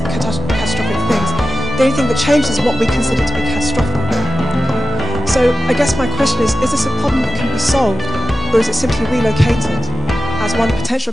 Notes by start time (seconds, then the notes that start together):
Already playing: E1 E2 E3 E4 G4
0.05 floor tom
0.20 mid tom
0.49 A1 A2 A3 B3 B4, kick, floor tom
0.80 C#5
0.94 floor tom
1.09 E2 E3, snare
1.38 D2 D3 D5, kick, floor tom, mid tom
1.98 E5, floor tom
2.27 F#5
2.43 floor tom
2.58 E5, mid tom
2.88 C2 C3, kick, floor tom
3.19 D2 D3, kick
3.35 floor tom
3.78 G1 G2, kick, floor tom, mid tom
3.95 mid tom
4.08 A1 A2, snare
4.23 E2 E3
4.39 D2 D3, high tom
4.53 C2 C3, high tom
4.68 A1 A2, mid tom
4.99 G2 G3, floor tom
5.15 floor tom
5.25 E1 E3 G3 E4 G4 B4, kick
5.30 B3 E4 G4 B4, floor tom
5.58 E2
5.72 B4, floor tom
5.89 B1, kick
6.15 A1 A2 A3 C#4 B4 C#5, floor tom
6.19 A3 C#4 E4 B4
6.49 A1, kick
6.64 floor tom
6.78 A1 D5
7.08 A#1 E5, kick, mid tom
7.24 floor tom, mid tom
7.39 B1 G3 B3 D4 G4 B4 E5
7.69 B1 D5, kick, floor tom
8.00 D5
8.14 floor tom
8.29 A1 C#5, kick
8.60 E2 B4, floor tom
8.88 D2 D3 E3 A3 D4 A4 D5, kick
9.05 floor tom
9.20 D2
9.50 B1, kick, mid tom
9.65 floor tom, mid tom
9.79 D2
10.08 E1 E3 G3 B3 E4 G4 B4, kick, floor tom
10.40 E2
10.54 B4, floor tom
10.69 G1, kick